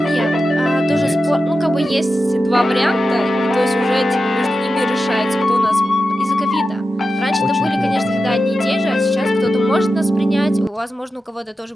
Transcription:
Already playing: E3 G#3 D4 F#4
0.06 D5
0.21 D5
0.35 E5
0.50 D5
0.66 E5
1.90 G3 B3 C#4 A4
2.56 G4 E5
2.89 G4 E5
3.19 G4 E5
3.51 B4 G5
3.82 B4 G5
4.13 B4 G5
4.44 C#5 A5
4.77 C#5 A5
5.10 C#5 A5
5.42 C#6
5.70 G3 A3 C#4
7.01 G5
7.33 A5
7.65 G5
7.97 E5
8.29 C5
8.60 E5
8.93 C5
9.25 A4
9.46 G3 A3 C#4

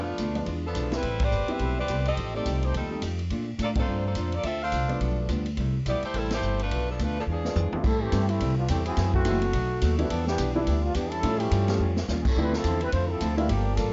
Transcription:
Already playing: F2 F3 A3 B3 D4 F4
0.18 D2 B2 F3 A3 D4, kick, hi-hat pedal, ride
0.35 F3 G#3 B3 D4, ride
0.46 E2 E3 G#3 D4 F4, kick, ride
0.66 F3 B3 D4 A4
0.74 B1 E3 G#3 D4 F4, kick, hi-hat pedal, ride
0.91 G3 B3 C4 E4 B4, snare, ride
0.95 E4
1.02 A1 A3 C4 G4 B4, kick, ride
1.20 C4 G4 B4 D5, kick, ride
1.31 G1 A3 C4 G4 B4, hi-hat pedal
1.48 G3 B3 C4 E4 G4 B4 E5, muted upright bass stroke, ride
1.59 B1 A3 C4 G4 B4, kick, ride
1.79 C4 G4 B4 D5
1.88 C2 G3 A3 B3 C4 G4 B4, kick, hi-hat pedal, ride
2.05 C4 G4 A4 D#5, ride
2.17 A1 F3 A3 D#4 G4, kick, ride
2.34 G3 A3 C4 D#4 G4 A4 D5
2.46 C2 F3 A3 D#4 G4, kick, hi-hat pedal, ride
2.63 A3 D#4 G4 C5, ride
2.74 D#2 F3 G3 A3 C4 D#4 G4 A4, kick, ride
2.90 G3 A3 C4 D#4
3.01 F2 F3 A3 D#4 G4, kick, hi-hat pedal, ride
3.19 ride
3.30 A#2 A3 D4 F4, kick, ride
3.58 A2 A#2 A3 D4 F4 A4, kick, hi-hat pedal, ride
3.62 A#3 F4 D5
3.75 F3 A3 A#3 C4 D4 A4 C5, kick, ride
3.80 F4
3.86 G2 A#2 A3 D4 F4
4.07 A#3 F4 A4 C5
4.15 F2 A#2 A3 D4 F4, kick, hi-hat pedal, ride
4.32 A#3 F4 A4 D5, ride
4.43 D2 D3 A3 C4 F4 A4 E5, kick, ride
4.63 D4 A4 C5 F5
4.72 C2 D3 A3 C4 F4, kick, hi-hat pedal, ride
4.88 F3 A3 B3 D4, ride
5.00 B1 G2 F3 B3 D4, kick, ride
5.28 D2 G2 F3 B3 D4, kick, hi-hat pedal, ride
5.46 ride
5.57 C2 C3 G3 A3 E4, kick, ride
5.85 B1 C3 G3 A3 B3 E4 G4 D5, kick, hi-hat pedal, ride
6.02 A3 E4 G4 C5, muted upright bass stroke, ride
6.14 A1 C3 G3 A3 C4 E4 A4, kick, ride
6.30 A3 E4 G4 C5, snare, ride
6.41 G1 C3 G3 A3 E4, hi-hat pedal
6.59 A3 D4 F4 B4, ride
6.71 B1 B2 F3 A3 D4, kick, ride
6.90 F3 B3 D4 A4
6.99 D2 B2 F3 A3 D4 F4 B4, kick, hi-hat pedal, ride
7.19 F3 B3 D4 A4
7.27 E2 E3 G#3 D4 F4
7.31 F3 B3 D4 G#4
7.45 G#3 B3 D4 F4, snare
7.55 F2 E3 G#3 D4 F4, floor tom, hi-hat pedal
7.72 A2 G3 G#3 B3 C4 D4 E4 F4, muted upright bass stroke, floor tom
7.83 A2 G3 C4 E4 A4, kick, crash
8.02 E3 A3 C4 G4
8.12 G2 A2 G3 A3 B3 C4 E4, kick, hi-hat pedal, ride
8.29 G3 A3 C4 E4, ride
8.39 C2 A2 G3 C4 E4, kick, ride
8.58 G3 B3 D4 F4
8.68 E2 A2 E3 G3 A3 C4 E4 G4, kick, hi-hat pedal, ride
8.85 F#3 C4 E4 G#4, ride
8.96 F#2 E3 A3 C4, kick, snare, ride
9.14 E3 A3 C4 F#4, kick
9.25 F#1 F#2 E3 F#3 G#3 A3 C4 E4, kick, hi-hat pedal, ride
9.42 ride
9.53 B1 B2 F#3 A3 D#4, kick, ride
9.81 D#2 B2 F#3 A3 D#4, kick, hi-hat pedal, ride
9.98 D#3 E3 G3 A3 B3 D4 E4 F#4, ride
10.10 E2 E3 F3 B3 D4 G4 A4, kick, ride
10.27 E3 B3 D4 G4, snare
10.38 B1 E3 B3 D4 G4, kick, hi-hat pedal, ride
10.55 E3 G3 B3 D4 E4
10.66 D2 E3 B3 D4 G4, kick, ride
10.82 G3 B3 D4 F4
10.94 E2 E3 B3 D4 G4, kick, hi-hat pedal, ride
11.10 G3 C#4 E4 A4, ride
11.22 A2 F3 G3 A3 C#4 E4 F4, kick, ride
11.39 E3 A3 C#4 G4, ride
11.51 G2 A2 G3 C#4 F4, kick, hi-hat pedal, ride
11.68 F3 G3 A3 C#4 G4, snare, ride
11.79 F2 A2 G3 C#4 F4
11.97 snare
12.08 D#2 A2 G3 C#4 F4, snare, hi-hat pedal
12.21 G#4
12.25 G3 C#4 E4 A4, kick, crash
12.36 D2 D3 F3 G3 A3 C4 D4 E4 B4, kick
12.53 F3 C4 E4 A4, snare
12.64 E2 D3 F3 C4 E4, kick, hi-hat pedal, ride
12.81 G3 C4 E4 B4, ride
12.92 F2 D3 F3 A3 C4 E4 F4 C5, kick, ride
13.11 F3 C4 E4 A4
13.21 D2 D3 F3 C4 E4, kick, hi-hat pedal, ride
13.37 E3 G3 A3 A#3 C4 D4 E4 F4, ride
13.49 G1 F3 G3 A#3 D4 F4 G4 A4, kick, ride
13.77 A1 F3 G3 A#3 D4 F4 A4, kick, hi-hat pedal, ride

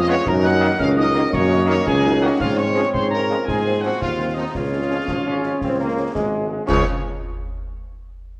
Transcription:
Already playing: F2 F4 G#4 C#5
0.00 D#5
0.08 G#3 B3 C#4 C#5 C#6
0.25 F#2 D#4 A#4 D#5 A#5, concert bass drum, snare, crash
0.43 F#3 A#3 D#4 F#5 F#6
0.60 D#3 F#3 A#3 D#4
0.79 C#2 C#4 F5 F6, concert bass drum, snare
0.97 F#3 A#3 D#4 D#5 D#6
1.14 D#3 F#3 A#3 D#4, snare
1.32 F#2 A#3 C#5 C#6, concert bass drum, snare
1.51 F#3 A#3 D#4
1.66 D#3 F#3 A#3 D#4 C#5 C#6
1.85 C#2 C#4 G#4 G#5, concert bass drum, snare
2.04 F#3 A#3 D#4
2.22 D#3 F#3 A#3 D#4 F#4 F#5
2.40 G#2 C4 F4 C#5 F5, concert bass drum, snare, crash
2.57 F3 G#3 C#4 C#5 C#6
2.75 F3 G#3 C#4
2.93 G#2 C5 C6, concert bass drum, snare
3.10 F3 G#3 C#4 A#4 A#5
3.29 F3 G#3 C#4, snare
3.45 G#2 G#4 C5 G#5, concert bass drum, snare
3.65 F3 A#3 C4
3.81 F3 A#3 C4 F#4 F#5
3.99 D#2 F4 F5, concert bass drum, snare
4.18 F3 A#3 C4
4.34 F3 A#3 C4 D#4 D#5
4.52 C#2 C#4 F4 G#4 C#5 F5, concert bass drum, snare, crash
4.72 F3 G#3 C#4
4.90 F3 G#3 C#4
5.08 G#1 F3, concert bass drum, snare
5.26 F3 G#3 C#4
5.43 F3 G#3 C#4, snare
5.61 C#2 C4, concert bass drum, snare
5.80 F3 G#3 A#3 C#4
5.97 F3 G#3 C#4
6.14 G#1 G#3, concert bass drum, snare
6.32 F3 G#3 C#4
6.49 F3 G#3 C#4
6.66 C#2 F3 G#3 C#4 G#4 C#5 F5 C#6, concert bass drum, snare, crash

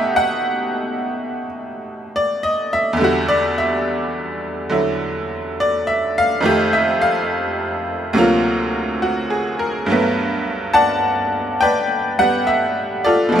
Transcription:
Already playing: B2 A3 D#4 G4 E5 F#5
0.16 F#5
2.16 D5
2.43 D#5
2.73 E5
2.93 E2 D3
3.01 G3 F#4
3.28 D5
3.58 E5
4.69 D3 F#3 E4
5.60 D5
5.87 E5
6.18 F5
6.41 F2 D#3 A3
6.46 G4
6.73 E5
7.01 F5
8.13 D2 C3 F#3 A#3
8.18 F4
9.02 F#4
9.30 G#4
9.59 A#4
9.86 G2 F#3 A3
9.92 B3
10.73 D5 F#5 A5
11.61 B4 D5 G5
12.19 G3 B3 F#5
12.47 E5
13.04 F4 A4 D5
13.29 B2 F3
13.35 A3

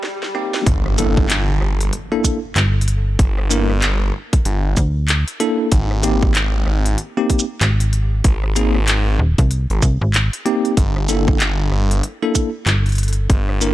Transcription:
Already playing: swell
0.03 snare
0.23 snare
0.35 A#3 C4 D#4 G4
0.54 snare
0.66 G1, kick, closed hi-hat, impact
0.86 cross-stick
0.98 A#3 D4 E4 A4, closed hi-hat, shaker
1.17 kick
1.30 clap, closed hi-hat
1.61 G1, cross-stick
1.81 closed hi-hat
1.93 closed hi-hat
2.12 A#3 D4 E4 A4
2.24 kick, closed hi-hat, shaker
2.56 G1, clap, closed hi-hat
2.81 closed hi-hat
2.88 closed hi-hat
3.19 G1, kick, closed hi-hat
3.38 cross-stick
3.51 A#3 D4 E4 A#4, closed hi-hat, shaker
3.70 cross-stick
3.82 clap, closed hi-hat
4.33 kick, closed hi-hat
4.45 G1, closed hi-hat
4.77 D2, kick, closed hi-hat, shaker
5.08 clap, closed hi-hat
5.28 closed hi-hat
5.40 A#3 D4 E4 A4, closed hi-hat
5.72 G#1, kick, closed hi-hat
5.91 cross-stick
6.03 A#3 C4 D#4 G4, closed hi-hat, shaker
6.23 kick
6.35 clap, closed hi-hat
6.66 G#1, cross-stick
6.86 closed hi-hat
6.98 closed hi-hat
7.17 A#3 C4 D#4 G4
7.30 kick, closed hi-hat
7.39 shaker
7.61 G#1, clap, closed hi-hat
7.80 closed hi-hat
7.93 closed hi-hat
8.24 G#1, kick, closed hi-hat
8.44 cross-stick
8.56 A#3 C4 D#4 G#4, closed hi-hat, shaker
8.75 cross-stick
8.88 clap, closed hi-hat
9.19 D#1
9.38 C2, kick, closed hi-hat
9.51 closed hi-hat
9.70 G#1, closed hi-hat
9.82 C2, kick, closed hi-hat, shaker
10.01 G#1
10.14 clap, closed hi-hat
10.33 closed hi-hat
10.46 A#3 C4 D#4 G4, closed hi-hat
10.65 closed hi-hat
10.77 G1, kick, closed hi-hat
10.96 cross-stick
11.09 A#3 D4 E4 A4, closed hi-hat, shaker
11.28 kick
11.40 clap, closed hi-hat
11.72 G1, cross-stick
11.91 closed hi-hat
12.03 closed hi-hat
12.23 A#3 D4 E4 A4
12.35 kick, closed hi-hat, shaker
12.66 G1, clap, closed hi-hat
12.86 closed hi-hat
12.89 closed hi-hat
12.92 closed hi-hat
12.95 closed hi-hat
12.98 closed hi-hat
13.03 closed hi-hat
13.08 closed hi-hat
13.13 closed hi-hat
13.30 G1, kick, closed hi-hat
13.49 cross-stick
13.61 A#3 D4 E4 A#4, closed hi-hat, shaker

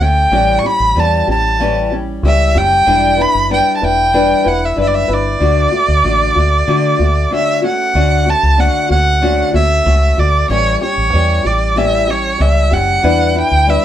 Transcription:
0.00 D2 A3 C#4 G5
0.31 A1 A2 E3 G3 C#4 G4
0.59 C#6
0.63 G3 C#4 G4 B5
0.80 A1
0.96 E2 E3 G3 C#4 G4
1.00 A5
1.27 A1 G3 C#4 G4 A5
1.60 A2 E3 G3 C#4 G4
1.92 G3 C#4 G4
2.23 C#2 E3 G3 C#4 G4 E5
2.55 F#1 G3 C#4 G4 G5
2.86 E1 E3 G3 D4 E4 B4
3.17 D4 E4 B4
3.22 B5
3.35 F#1
3.50 G3 D4 E4 B4 G5
3.77 A5
3.82 E1 D4 E4 B4 G5
4.13 E3 G3 D4 E4 B4
4.44 E1 D4 E4 B4 F#5
4.65 E5
4.76 F#1 G3 D4 E4 B4
4.81 E5
4.87 D5
4.94 E5
5.08 G1 D4 E4 B4
5.13 D5
5.40 D2 D3 A3 F#4
5.71 A3 F#4
5.88 D2
6.04 A1 D3 A3 F#4
6.35 D2 A3 F#4
6.67 D3 A3 F#4
6.99 D2 A3 F#4
7.31 D3 A3 C#4 F#4 E5
7.62 A3 C#4 F#4
7.66 F#5
7.94 D2 D3 A3 C#4 F#4
8.26 A3 C#4 F#4
8.30 A5
8.43 C#2
8.57 D3 A3 C#4 F#4 F#5
8.89 D2 A3 C#4 F#4 F#5
9.22 D3 A3 C#4 F#4
9.53 D2 A3 C#4 F#4 E5
9.85 C#2 A3 C#4 F#4
10.17 D2 A3 F#4 D5
10.49 A1 A2 E3 G3 C#4 G4 C#5
10.81 G3 C#4 G4 C#5
10.97 A1
11.12 E2 E3 G3 C#4 G4
11.44 A1 G3 G4 D5
11.76 A2 E3 G3 C#4 G4 E5
12.07 G3 C#4 G4 C#5
12.39 C#2 E3 G3 C#4 G4 E5
12.71 F#1 G3 C#4 G4 F#5
13.03 E2 E3 G3 D4 E4 B4
13.34 D4 E4 B4 G5
13.51 D2
13.67 G3 D4 E4 B4 E5

